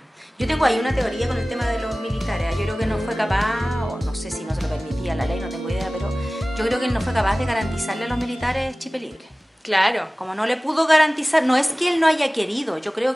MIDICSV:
0, 0, Header, 1, 7, 480
1, 0, Start_track
1, 0, Key_signature, -1, "major"
1, 0, Tempo, 600000
1, 329, Time_signature, 4, 2, 24, 8
1, 9708, End_track
2, 0, Start_track
2, 0, Title_t, "Alto saxophone"
2, 0, Program_c, 0, 65
2, 337, Note_on_c, 0, 69, 92
2, 816, Note_on_c, 0, 72, 109
2, 828, Note_off_c, 0, 69, 0
2, 1299, Note_on_c, 0, 76, 106
2, 1311, Note_off_c, 0, 72, 0
2, 1538, Note_on_c, 0, 74, 102
2, 1550, Note_off_c, 0, 76, 0
2, 2261, Note_on_c, 0, 72, 91
2, 2273, Note_off_c, 0, 74, 0
2, 2502, Note_on_c, 0, 70, 88
2, 2514, Note_off_c, 0, 72, 0
2, 2648, Note_on_c, 0, 69, 83
2, 2660, Note_off_c, 0, 70, 0
2, 2734, Note_off_c, 0, 69, 0
2, 2740, Note_on_c, 0, 69, 86
2, 3182, Note_off_c, 0, 69, 0
2, 4180, Note_on_c, 0, 70, 93
2, 4660, Note_on_c, 0, 73, 107
2, 4672, Note_off_c, 0, 70, 0
2, 5138, Note_on_c, 0, 77, 112
2, 5150, Note_off_c, 0, 73, 0
2, 5375, Note_on_c, 0, 73, 97
2, 5387, Note_off_c, 0, 77, 0
2, 5612, Note_off_c, 0, 73, 0
2, 5617, Note_on_c, 0, 76, 97
2, 6057, Note_on_c, 0, 79, 76
2, 6069, Note_off_c, 0, 76, 0
2, 6096, Note_on_c, 0, 77, 100
2, 6108, Note_off_c, 0, 79, 0
2, 6812, Note_off_c, 0, 77, 0
2, 9708, End_track
3, 0, Start_track
3, 0, Title_t, "Tonewheel organ"
3, 0, Program_c, 1, 16
3, 329, Note_on_c, 1, 64, 100
3, 330, Note_on_c, 1, 65, 84
3, 332, Note_on_c, 1, 69, 86
3, 334, Note_on_c, 1, 72, 102
3, 453, Note_off_c, 1, 64, 0
3, 453, Note_off_c, 1, 65, 0
3, 454, Note_off_c, 1, 69, 0
3, 455, Note_off_c, 1, 72, 0
3, 718, Note_on_c, 1, 64, 74
3, 720, Note_on_c, 1, 65, 72
3, 722, Note_on_c, 1, 69, 74
3, 723, Note_on_c, 1, 72, 83
3, 793, Note_off_c, 1, 64, 0
3, 794, Note_off_c, 1, 65, 0
3, 795, Note_off_c, 1, 69, 0
3, 796, Note_off_c, 1, 72, 0
3, 1439, Note_on_c, 1, 64, 80
3, 1440, Note_on_c, 1, 65, 71
3, 1442, Note_on_c, 1, 69, 67
3, 1443, Note_on_c, 1, 72, 78
3, 1513, Note_off_c, 1, 64, 0
3, 1514, Note_off_c, 1, 65, 0
3, 1515, Note_off_c, 1, 69, 0
3, 1515, Note_off_c, 1, 72, 0
3, 2010, Note_on_c, 1, 64, 78
3, 2011, Note_on_c, 1, 65, 72
3, 2013, Note_on_c, 1, 69, 72
3, 2014, Note_on_c, 1, 72, 85
3, 2133, Note_off_c, 1, 64, 0
3, 2134, Note_off_c, 1, 65, 0
3, 2135, Note_off_c, 1, 69, 0
3, 2135, Note_off_c, 1, 72, 0
3, 2248, Note_on_c, 1, 64, 92
3, 2250, Note_on_c, 1, 65, 85
3, 2251, Note_on_c, 1, 69, 81
3, 2253, Note_on_c, 1, 72, 105
3, 2372, Note_off_c, 1, 64, 0
3, 2373, Note_off_c, 1, 65, 0
3, 2374, Note_off_c, 1, 69, 0
3, 2375, Note_off_c, 1, 72, 0
3, 2489, Note_on_c, 1, 64, 79
3, 2491, Note_on_c, 1, 65, 73
3, 2492, Note_on_c, 1, 69, 71
3, 2494, Note_on_c, 1, 72, 84
3, 2613, Note_off_c, 1, 64, 0
3, 2614, Note_off_c, 1, 65, 0
3, 2614, Note_off_c, 1, 69, 0
3, 2615, Note_off_c, 1, 72, 0
3, 2879, Note_on_c, 1, 64, 80
3, 2881, Note_on_c, 1, 65, 76
3, 2882, Note_on_c, 1, 69, 74
3, 2883, Note_on_c, 1, 72, 87
3, 2953, Note_off_c, 1, 64, 0
3, 2954, Note_off_c, 1, 65, 0
3, 2955, Note_off_c, 1, 69, 0
3, 2955, Note_off_c, 1, 72, 0
3, 3448, Note_on_c, 1, 64, 80
3, 3450, Note_on_c, 1, 65, 66
3, 3452, Note_on_c, 1, 69, 76
3, 3453, Note_on_c, 1, 72, 86
3, 3572, Note_off_c, 1, 64, 0
3, 3573, Note_off_c, 1, 65, 0
3, 3574, Note_off_c, 1, 69, 0
3, 3575, Note_off_c, 1, 72, 0
3, 4168, Note_on_c, 1, 61, 94
3, 4170, Note_on_c, 1, 65, 91
3, 4171, Note_on_c, 1, 70, 93
3, 4173, Note_on_c, 1, 73, 103
3, 4292, Note_off_c, 1, 61, 0
3, 4293, Note_off_c, 1, 65, 0
3, 4294, Note_off_c, 1, 70, 0
3, 4294, Note_off_c, 1, 73, 0
3, 4556, Note_on_c, 1, 61, 76
3, 4558, Note_on_c, 1, 65, 70
3, 4560, Note_on_c, 1, 70, 76
3, 4562, Note_on_c, 1, 73, 84
3, 4632, Note_off_c, 1, 61, 0
3, 4633, Note_off_c, 1, 65, 0
3, 4634, Note_off_c, 1, 70, 0
3, 4635, Note_off_c, 1, 73, 0
3, 5277, Note_on_c, 1, 61, 79
3, 5278, Note_on_c, 1, 65, 70
3, 5280, Note_on_c, 1, 70, 71
3, 5281, Note_on_c, 1, 73, 85
3, 5352, Note_off_c, 1, 61, 0
3, 5353, Note_off_c, 1, 65, 0
3, 5354, Note_off_c, 1, 70, 0
3, 5354, Note_off_c, 1, 73, 0
3, 5847, Note_on_c, 1, 61, 81
3, 5848, Note_on_c, 1, 65, 76
3, 5850, Note_on_c, 1, 70, 78
3, 5852, Note_on_c, 1, 73, 83
3, 5972, Note_off_c, 1, 61, 0
3, 5972, Note_off_c, 1, 65, 0
3, 5973, Note_off_c, 1, 70, 0
3, 5974, Note_off_c, 1, 73, 0
3, 6087, Note_on_c, 1, 64, 94
3, 6088, Note_on_c, 1, 65, 93
3, 6090, Note_on_c, 1, 69, 88
3, 6091, Note_on_c, 1, 72, 100
3, 6212, Note_off_c, 1, 64, 0
3, 6212, Note_off_c, 1, 65, 0
3, 6213, Note_off_c, 1, 69, 0
3, 6214, Note_off_c, 1, 72, 0
3, 6328, Note_on_c, 1, 64, 77
3, 6329, Note_on_c, 1, 65, 76
3, 6331, Note_on_c, 1, 69, 75
3, 6332, Note_on_c, 1, 72, 88
3, 6452, Note_off_c, 1, 64, 0
3, 6453, Note_off_c, 1, 65, 0
3, 6453, Note_off_c, 1, 69, 0
3, 6454, Note_off_c, 1, 72, 0
3, 6718, Note_on_c, 1, 64, 86
3, 6719, Note_on_c, 1, 65, 73
3, 6721, Note_on_c, 1, 69, 78
3, 6723, Note_on_c, 1, 72, 88
3, 6793, Note_off_c, 1, 64, 0
3, 6794, Note_off_c, 1, 65, 0
3, 6794, Note_off_c, 1, 69, 0
3, 6795, Note_off_c, 1, 72, 0
3, 7288, Note_on_c, 1, 64, 78
3, 7290, Note_on_c, 1, 65, 74
3, 7291, Note_on_c, 1, 69, 70
3, 7293, Note_on_c, 1, 72, 88
3, 7412, Note_off_c, 1, 64, 0
3, 7413, Note_off_c, 1, 65, 0
3, 7414, Note_off_c, 1, 69, 0
3, 7414, Note_off_c, 1, 72, 0
3, 9708, End_track
4, 0, Start_track
4, 0, Title_t, "Synth keys"
4, 0, Program_c, 2, 88
4, 320, Note_on_c, 2, 57, 73
4, 326, Note_on_c, 2, 60, 63
4, 333, Note_on_c, 2, 64, 64
4, 339, Note_on_c, 2, 67, 74
4, 474, Control_c, 2, 64, 127
4, 2212, Note_off_c, 2, 57, 0
4, 2215, Note_off_c, 2, 60, 0
4, 2219, Note_off_c, 2, 64, 0
4, 2222, Note_off_c, 2, 67, 0
4, 2240, Note_on_c, 2, 57, 73
4, 2247, Note_on_c, 2, 60, 63
4, 2253, Note_on_c, 2, 52, 64
4, 2258, Note_on_c, 2, 67, 70
4, 3450, Note_on_c, 2, 81, 76
4, 3673, Note_off_c, 2, 81, 0
4, 3691, Note_on_c, 2, 77, 77
4, 3892, Note_off_c, 2, 57, 0
4, 3896, Note_off_c, 2, 60, 0
4, 3899, Note_off_c, 2, 52, 0
4, 3902, Note_off_c, 2, 67, 0
4, 3913, Note_off_c, 2, 77, 0
4, 3921, Note_on_c, 2, 58, 89
4, 3928, Note_on_c, 2, 61, 81
4, 3931, Note_on_c, 2, 73, 82
4, 3934, Note_on_c, 2, 65, 80
4, 3939, Control_c, 2, 64, 0
4, 3941, Note_on_c, 2, 69, 76
4, 3993, Note_on_c, 2, 70, 94
4, 4000, Note_off_c, 2, 69, 0
4, 4096, Control_c, 2, 64, 127
4, 4153, Note_off_c, 2, 73, 0
4, 5336, Note_off_c, 2, 58, 0
4, 5340, Note_off_c, 2, 61, 0
4, 5343, Note_off_c, 2, 65, 0
4, 5364, Note_off_c, 2, 70, 0
4, 5365, Note_on_c, 2, 58, 56
4, 5368, Note_on_c, 2, 61, 50
4, 5372, Note_on_c, 2, 65, 49
4, 5374, Note_on_c, 2, 70, 63
4, 6079, Note_on_c, 2, 57, 63
4, 6086, Note_on_c, 2, 60, 58
4, 6087, Note_off_c, 2, 58, 0
4, 6089, Note_off_c, 2, 61, 0
4, 6090, Note_off_c, 2, 65, 0
4, 6092, Note_off_c, 2, 70, 0
4, 6092, Note_on_c, 2, 52, 60
4, 6099, Control_c, 2, 64, 0
4, 6099, Note_on_c, 2, 67, 74
4, 6246, Control_c, 2, 64, 127
4, 7972, Note_off_c, 2, 57, 0
4, 7975, Note_off_c, 2, 60, 0
4, 7979, Note_off_c, 2, 52, 0
4, 7982, Note_off_c, 2, 67, 0
4, 8020, Control_c, 2, 64, 0
4, 9708, End_track
5, 0, Start_track
5, 0, Title_t, "Fingered electric bass"
5, 0, Program_c, 3, 33
5, 329, Note_on_c, 3, 29, 99
5, 449, Note_off_c, 3, 29, 0
5, 720, Note_on_c, 3, 33, 97
5, 791, Note_off_c, 3, 33, 0
5, 960, Note_on_c, 3, 29, 91
5, 1152, Note_off_c, 3, 29, 0
5, 1679, Note_on_c, 3, 36, 94
5, 1751, Note_off_c, 3, 36, 0
5, 1772, Note_on_c, 3, 33, 95
5, 1891, Note_off_c, 3, 33, 0
5, 2011, Note_on_c, 3, 30, 91
5, 2130, Note_off_c, 3, 30, 0
5, 2249, Note_on_c, 3, 29, 100
5, 2369, Note_off_c, 3, 29, 0
5, 2639, Note_on_c, 3, 33, 97
5, 2711, Note_off_c, 3, 33, 0
5, 2879, Note_on_c, 3, 29, 97
5, 3071, Note_off_c, 3, 29, 0
5, 3598, Note_on_c, 3, 36, 90
5, 3671, Note_off_c, 3, 36, 0
5, 3689, Note_on_c, 3, 33, 99
5, 3809, Note_off_c, 3, 33, 0
5, 3927, Note_on_c, 3, 34, 109
5, 4240, Note_off_c, 3, 34, 0
5, 4558, Note_on_c, 3, 34, 80
5, 4631, Note_off_c, 3, 34, 0
5, 4799, Note_on_c, 3, 37, 83
5, 4991, Note_off_c, 3, 37, 0
5, 5518, Note_on_c, 3, 34, 89
5, 5590, Note_off_c, 3, 34, 0
5, 5607, Note_on_c, 3, 41, 101
5, 5728, Note_off_c, 3, 41, 0
5, 5848, Note_on_c, 3, 30, 91
5, 5969, Note_off_c, 3, 30, 0
5, 6087, Note_on_c, 3, 29, 98
5, 6208, Note_off_c, 3, 29, 0
5, 6479, Note_on_c, 3, 33, 97
5, 6551, Note_off_c, 3, 33, 0
5, 6719, Note_on_c, 3, 29, 90
5, 6911, Note_off_c, 3, 29, 0
5, 7440, Note_on_c, 3, 36, 88
5, 7512, Note_off_c, 3, 36, 0
5, 7770, Note_on_c, 3, 30, 88
5, 7890, Note_off_c, 3, 30, 0
5, 9708, End_track
6, 0, Start_track
6, 0, Title_t, "Muted fingered electric bass strokes"
6, 1532, Note_on_c, 9, 29, 53
6, 1612, Note_off_c, 9, 29, 0
6, 3451, Note_on_c, 9, 29, 47
6, 3531, Note_off_c, 9, 29, 0
6, 5367, Note_on_c, 9, 29, 53
6, 5447, Note_off_c, 9, 29, 0
6, 7289, Note_on_c, 9, 29, 48
6, 7369, Note_off_c, 9, 29, 0
6, 9708, End_track
7, 0, Start_track
7, 0, Title_t, "Drums"
7, 329, Note_on_c, 9, 36, 123
7, 329, Note_on_c, 9, 42, 74
7, 329, Note_on_c, 9, 54, 70
7, 409, Note_off_c, 9, 36, 0
7, 409, Note_off_c, 9, 42, 0
7, 409, Note_off_c, 9, 54, 0
7, 481, Note_on_c, 9, 42, 54
7, 561, Note_off_c, 9, 42, 0
7, 567, Note_on_c, 9, 54, 68
7, 568, Note_on_c, 9, 42, 77
7, 647, Note_off_c, 9, 54, 0
7, 648, Note_off_c, 9, 42, 0
7, 718, Note_on_c, 9, 42, 53
7, 719, Note_on_c, 9, 36, 96
7, 798, Note_off_c, 9, 42, 0
7, 799, Note_off_c, 9, 36, 0
7, 808, Note_on_c, 9, 39, 94
7, 808, Note_on_c, 9, 42, 74
7, 808, Note_on_c, 9, 54, 89
7, 809, Note_on_c, 9, 38, 118
7, 888, Note_off_c, 9, 39, 0
7, 888, Note_off_c, 9, 42, 0
7, 888, Note_off_c, 9, 54, 0
7, 889, Note_off_c, 9, 38, 0
7, 958, Note_on_c, 9, 42, 55
7, 1038, Note_off_c, 9, 42, 0
7, 1049, Note_on_c, 9, 42, 68
7, 1129, Note_off_c, 9, 42, 0
7, 1199, Note_on_c, 9, 42, 57
7, 1279, Note_off_c, 9, 42, 0
7, 1287, Note_on_c, 9, 36, 98
7, 1288, Note_on_c, 9, 42, 75
7, 1288, Note_on_c, 9, 54, 69
7, 1367, Note_off_c, 9, 36, 0
7, 1368, Note_off_c, 9, 42, 0
7, 1368, Note_off_c, 9, 54, 0
7, 1439, Note_on_c, 9, 42, 48
7, 1519, Note_off_c, 9, 42, 0
7, 1529, Note_on_c, 9, 54, 58
7, 1530, Note_on_c, 9, 42, 77
7, 1609, Note_off_c, 9, 54, 0
7, 1610, Note_off_c, 9, 42, 0
7, 1679, Note_on_c, 9, 36, 90
7, 1681, Note_on_c, 9, 42, 57
7, 1759, Note_off_c, 9, 36, 0
7, 1761, Note_off_c, 9, 42, 0
7, 1768, Note_on_c, 9, 38, 114
7, 1768, Note_on_c, 9, 54, 93
7, 1769, Note_on_c, 9, 42, 80
7, 1770, Note_on_c, 9, 39, 93
7, 1848, Note_off_c, 9, 38, 0
7, 1848, Note_off_c, 9, 54, 0
7, 1849, Note_off_c, 9, 42, 0
7, 1850, Note_off_c, 9, 39, 0
7, 1919, Note_on_c, 9, 36, 105
7, 1919, Note_on_c, 9, 42, 58
7, 1999, Note_off_c, 9, 36, 0
7, 1999, Note_off_c, 9, 42, 0
7, 2010, Note_on_c, 9, 46, 72
7, 2011, Note_on_c, 9, 54, 62
7, 2090, Note_off_c, 9, 46, 0
7, 2091, Note_off_c, 9, 54, 0
7, 2159, Note_on_c, 9, 42, 53
7, 2239, Note_off_c, 9, 42, 0
7, 2248, Note_on_c, 9, 42, 73
7, 2248, Note_on_c, 9, 54, 74
7, 2249, Note_on_c, 9, 36, 127
7, 2328, Note_off_c, 9, 42, 0
7, 2328, Note_off_c, 9, 54, 0
7, 2329, Note_off_c, 9, 36, 0
7, 2401, Note_on_c, 9, 42, 53
7, 2481, Note_off_c, 9, 42, 0
7, 2488, Note_on_c, 9, 42, 81
7, 2488, Note_on_c, 9, 54, 71
7, 2568, Note_off_c, 9, 42, 0
7, 2568, Note_off_c, 9, 54, 0
7, 2639, Note_on_c, 9, 42, 55
7, 2640, Note_on_c, 9, 36, 95
7, 2719, Note_off_c, 9, 42, 0
7, 2720, Note_off_c, 9, 36, 0
7, 2728, Note_on_c, 9, 39, 95
7, 2729, Note_on_c, 9, 54, 88
7, 2730, Note_on_c, 9, 38, 106
7, 2730, Note_on_c, 9, 42, 70
7, 2808, Note_off_c, 9, 39, 0
7, 2809, Note_off_c, 9, 54, 0
7, 2810, Note_off_c, 9, 38, 0
7, 2810, Note_off_c, 9, 42, 0
7, 2880, Note_on_c, 9, 42, 54
7, 2960, Note_off_c, 9, 42, 0
7, 2969, Note_on_c, 9, 42, 68
7, 3049, Note_off_c, 9, 42, 0
7, 3118, Note_on_c, 9, 42, 56
7, 3198, Note_off_c, 9, 42, 0
7, 3207, Note_on_c, 9, 36, 104
7, 3208, Note_on_c, 9, 42, 76
7, 3208, Note_on_c, 9, 54, 72
7, 3287, Note_off_c, 9, 36, 0
7, 3288, Note_off_c, 9, 42, 0
7, 3288, Note_off_c, 9, 54, 0
7, 3359, Note_on_c, 9, 42, 52
7, 3439, Note_off_c, 9, 42, 0
7, 3448, Note_on_c, 9, 42, 78
7, 3448, Note_on_c, 9, 54, 61
7, 3528, Note_off_c, 9, 42, 0
7, 3528, Note_off_c, 9, 54, 0
7, 3598, Note_on_c, 9, 36, 101
7, 3600, Note_on_c, 9, 42, 55
7, 3678, Note_off_c, 9, 36, 0
7, 3680, Note_off_c, 9, 42, 0
7, 3686, Note_on_c, 9, 38, 122
7, 3686, Note_on_c, 9, 54, 89
7, 3687, Note_on_c, 9, 42, 83
7, 3688, Note_on_c, 9, 39, 91
7, 3766, Note_off_c, 9, 38, 0
7, 3766, Note_off_c, 9, 54, 0
7, 3767, Note_off_c, 9, 42, 0
7, 3768, Note_off_c, 9, 39, 0
7, 3836, Note_on_c, 9, 42, 62
7, 3916, Note_off_c, 9, 42, 0
7, 3928, Note_on_c, 9, 36, 96
7, 3929, Note_on_c, 9, 46, 68
7, 3929, Note_on_c, 9, 54, 70
7, 4008, Note_off_c, 9, 36, 0
7, 4009, Note_off_c, 9, 46, 0
7, 4009, Note_off_c, 9, 54, 0
7, 4078, Note_on_c, 9, 42, 55
7, 4158, Note_off_c, 9, 42, 0
7, 4168, Note_on_c, 9, 36, 127
7, 4168, Note_on_c, 9, 42, 72
7, 4168, Note_on_c, 9, 54, 68
7, 4248, Note_off_c, 9, 36, 0
7, 4248, Note_off_c, 9, 42, 0
7, 4248, Note_off_c, 9, 54, 0
7, 4320, Note_on_c, 9, 42, 51
7, 4400, Note_off_c, 9, 42, 0
7, 4406, Note_on_c, 9, 42, 82
7, 4406, Note_on_c, 9, 54, 71
7, 4486, Note_off_c, 9, 42, 0
7, 4486, Note_off_c, 9, 54, 0
7, 4557, Note_on_c, 9, 42, 52
7, 4558, Note_on_c, 9, 36, 99
7, 4637, Note_off_c, 9, 42, 0
7, 4638, Note_off_c, 9, 36, 0
7, 4646, Note_on_c, 9, 39, 92
7, 4646, Note_on_c, 9, 54, 91
7, 4647, Note_on_c, 9, 42, 73
7, 4648, Note_on_c, 9, 38, 109
7, 4726, Note_off_c, 9, 39, 0
7, 4726, Note_off_c, 9, 54, 0
7, 4727, Note_off_c, 9, 42, 0
7, 4728, Note_off_c, 9, 38, 0
7, 4797, Note_on_c, 9, 42, 59
7, 4877, Note_off_c, 9, 42, 0
7, 4888, Note_on_c, 9, 42, 69
7, 4968, Note_off_c, 9, 42, 0
7, 5038, Note_on_c, 9, 42, 57
7, 5118, Note_off_c, 9, 42, 0
7, 5126, Note_on_c, 9, 36, 97
7, 5126, Note_on_c, 9, 54, 72
7, 5127, Note_on_c, 9, 42, 69
7, 5206, Note_off_c, 9, 36, 0
7, 5206, Note_off_c, 9, 54, 0
7, 5207, Note_off_c, 9, 42, 0
7, 5277, Note_on_c, 9, 42, 55
7, 5357, Note_off_c, 9, 42, 0
7, 5366, Note_on_c, 9, 54, 59
7, 5367, Note_on_c, 9, 42, 81
7, 5446, Note_off_c, 9, 54, 0
7, 5447, Note_off_c, 9, 42, 0
7, 5518, Note_on_c, 9, 36, 99
7, 5519, Note_on_c, 9, 42, 55
7, 5598, Note_off_c, 9, 36, 0
7, 5599, Note_off_c, 9, 42, 0
7, 5606, Note_on_c, 9, 38, 127
7, 5606, Note_on_c, 9, 54, 91
7, 5608, Note_on_c, 9, 42, 86
7, 5609, Note_on_c, 9, 39, 90
7, 5686, Note_off_c, 9, 38, 0
7, 5686, Note_off_c, 9, 54, 0
7, 5688, Note_off_c, 9, 42, 0
7, 5689, Note_off_c, 9, 39, 0
7, 5756, Note_on_c, 9, 42, 55
7, 5757, Note_on_c, 9, 36, 110
7, 5836, Note_off_c, 9, 42, 0
7, 5837, Note_off_c, 9, 36, 0
7, 5849, Note_on_c, 9, 46, 69
7, 5849, Note_on_c, 9, 54, 69
7, 5929, Note_off_c, 9, 46, 0
7, 5929, Note_off_c, 9, 54, 0
7, 5998, Note_on_c, 9, 42, 55
7, 6078, Note_off_c, 9, 42, 0
7, 6088, Note_on_c, 9, 42, 74
7, 6088, Note_on_c, 9, 54, 69
7, 6168, Note_off_c, 9, 42, 0
7, 6168, Note_off_c, 9, 54, 0
7, 6240, Note_on_c, 9, 42, 53
7, 6320, Note_off_c, 9, 42, 0
7, 6326, Note_on_c, 9, 54, 69
7, 6327, Note_on_c, 9, 42, 72
7, 6406, Note_off_c, 9, 54, 0
7, 6407, Note_off_c, 9, 42, 0
7, 6477, Note_on_c, 9, 42, 52
7, 6557, Note_off_c, 9, 42, 0
7, 6567, Note_on_c, 9, 54, 94
7, 6568, Note_on_c, 9, 38, 121
7, 6568, Note_on_c, 9, 39, 91
7, 6568, Note_on_c, 9, 42, 78
7, 6647, Note_off_c, 9, 54, 0
7, 6648, Note_off_c, 9, 38, 0
7, 6648, Note_off_c, 9, 39, 0
7, 6648, Note_off_c, 9, 42, 0
7, 6717, Note_on_c, 9, 42, 63
7, 6797, Note_off_c, 9, 42, 0
7, 6808, Note_on_c, 9, 38, 64
7, 6808, Note_on_c, 9, 46, 67
7, 6888, Note_off_c, 9, 38, 0
7, 6888, Note_off_c, 9, 46, 0
7, 6959, Note_on_c, 9, 42, 57
7, 7039, Note_off_c, 9, 42, 0
7, 7047, Note_on_c, 9, 42, 72
7, 7047, Note_on_c, 9, 54, 67
7, 7127, Note_off_c, 9, 42, 0
7, 7127, Note_off_c, 9, 54, 0
7, 7199, Note_on_c, 9, 42, 52
7, 7279, Note_off_c, 9, 42, 0
7, 7286, Note_on_c, 9, 54, 61
7, 7287, Note_on_c, 9, 42, 76
7, 7366, Note_off_c, 9, 54, 0
7, 7367, Note_off_c, 9, 42, 0
7, 7439, Note_on_c, 9, 42, 61
7, 7519, Note_off_c, 9, 42, 0
7, 7526, Note_on_c, 9, 38, 124
7, 7526, Note_on_c, 9, 54, 92
7, 7527, Note_on_c, 9, 42, 75
7, 7530, Note_on_c, 9, 39, 102
7, 7606, Note_off_c, 9, 38, 0
7, 7606, Note_off_c, 9, 54, 0
7, 7607, Note_off_c, 9, 42, 0
7, 7610, Note_off_c, 9, 39, 0
7, 7677, Note_on_c, 9, 42, 62
7, 7757, Note_off_c, 9, 42, 0
7, 7769, Note_on_c, 9, 46, 72
7, 7769, Note_on_c, 9, 54, 67
7, 7849, Note_off_c, 9, 46, 0
7, 7849, Note_off_c, 9, 54, 0
7, 7919, Note_on_c, 9, 38, 78
7, 7919, Note_on_c, 9, 42, 51
7, 7999, Note_off_c, 9, 38, 0
7, 7999, Note_off_c, 9, 42, 0
7, 9708, End_track
0, 0, End_of_file